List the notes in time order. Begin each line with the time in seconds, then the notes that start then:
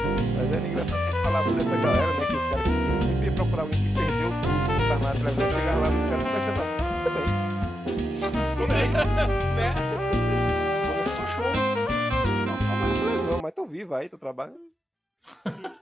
Already playing: G1 A#4
0.04 D3 G3 C4 F4
0.17 A#1, hi-hat pedal, ride
0.40 D3 G3 C4 G4
0.53 D2, ride
0.76 snare
0.88 F2, hi-hat pedal, ride
0.92 D5
1.11 B4, ride
1.24 G2 C5, ride
1.45 C3 F3 A#3 E4, snare
1.50 F4
1.58 A2, hi-hat pedal, ride
1.65 A4
1.82 D3 G3 C4 F4 D5, ride
1.93 F2, ride
2.00 C5
2.18 D5, snare
2.29 E2, hi-hat pedal, ride
2.34 C5
2.52 A4, kick, ride
2.64 D2 C#3 F#3 B3 E4, ride
2.70 A#4
2.88 D3 G3 C4 F4, kick
3.01 C2, hi-hat pedal, ride
3.24 ride
3.37 A1, ride
3.59 muted upright bass stroke
3.72 G1, hi-hat pedal, ride
3.95 C5, snare, ride
4.07 A#1 A#4, ride
4.30 D4
4.43 F1 D3 G3 C4 F4, hi-hat pedal, ride
4.65 A4, ride
4.78 A1 A#4, ride
5.01 snare
5.13 A#1, snare, hi-hat pedal
5.26 snare
5.38 G3 G4, snare
5.49 C2 D#3, kick, crash
5.54 D#4
5.72 D3 F3 A#3 D#4 G4, kick, ride
5.76 D4
5.84 D2 D3, hi-hat pedal, ride
5.89 D4
6.07 C3 C4, ride
6.19 G2 C3, ride
6.25 C4
6.43 ride
6.55 F2 D#3, snare, hi-hat pedal, ride
6.59 D#4
6.79 F3 F4, kick, ride
6.91 D#2
7.26 G2, hi-hat pedal, ride
7.50 ride
7.62 F2, ride
7.85 F3 A#3 D#4 G4, snare
7.97 D2, hi-hat pedal, ride
8.21 G3 G4, ride
8.33 C2 D#3 D#4, ride
8.55 D3 D4
8.68 G#1 D3 F3 A#3 D4 D#4 G4, hi-hat pedal, ride
8.92 F3 F4, ride
9.03 G1 G#3 G#4, ride
9.27 G3 G4
9.40 F1, hi-hat pedal, ride
9.61 F3 F4
9.74 C2 D#3 D#4, ride
9.98 G3 G4
10.12 A#1 F3 A#3 D#4 G4, hi-hat pedal, ride
10.36 snare
10.48 D#2, ride
10.83 D2, hi-hat pedal, ride
11.04 G#3 G#4, snare, ride
11.19 F2
11.39 A#3 A#4
11.53 G#2 C4 C5, hi-hat pedal, ride
11.75 A#3 A#4, ride
11.87 A#2 D4 D5, snare, ride
12.10 C4 C5, kick
12.24 G2 F3 A#3 D#4 G4 A#4, hi-hat pedal, ride
12.46 C4 C5, ride
12.60 G#2, snare, ride
12.82 F3 A#3 D#4 G4, kick
12.95 F2, hi-hat pedal, ride
13.17 C4 F4 G4 G#4, ride
13.31 D#2, ride